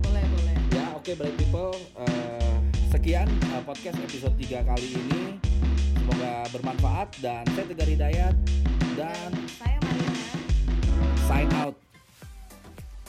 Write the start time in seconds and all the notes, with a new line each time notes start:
0.04 C#2, kick, open hi-hat
0.22 snare
0.38 open hi-hat
0.56 G#1, snare
0.71 snare, open hi-hat
1.05 open hi-hat
1.24 snare
1.39 F#2, kick, open hi-hat
1.73 open hi-hat
2.07 snare, open hi-hat
2.40 C#2, open hi-hat
2.74 C#2, kick, open hi-hat
2.92 kick
3.08 open hi-hat
3.25 G#1, snare
3.42 snare, open hi-hat
3.75 open hi-hat
3.94 snare
4.09 open hi-hat
4.26 kick
4.43 open hi-hat
4.60 G#1
4.77 open hi-hat
4.95 snare
5.10 snare, open hi-hat
5.44 C#2, kick, open hi-hat
5.62 snare
5.78 open hi-hat
5.95 G#1, snare
6.11 snare, open hi-hat
6.45 open hi-hat
6.64 snare
6.79 F#2, kick, open hi-hat
7.13 open hi-hat
7.46 snare, open hi-hat
7.80 C#2, open hi-hat
8.13 C#2, kick, open hi-hat
8.31 kick
8.47 open hi-hat
8.65 G#1, snare
8.81 snare, open hi-hat
9.14 open hi-hat
9.33 snare
9.48 open hi-hat
9.66 kick
9.82 snare, open hi-hat
9.90 snare, open hi-hat
9.99 snare, open hi-hat
10.07 snare, open hi-hat
10.15 open hi-hat
10.34 snare
10.49 G#1, kick, open hi-hat
10.68 snare
10.83 C#2 C#3 B3 C#4 E4, kick, open hi-hat
11.01 snare
11.17 open hi-hat
11.35 G#1, snare
11.51 snare, open hi-hat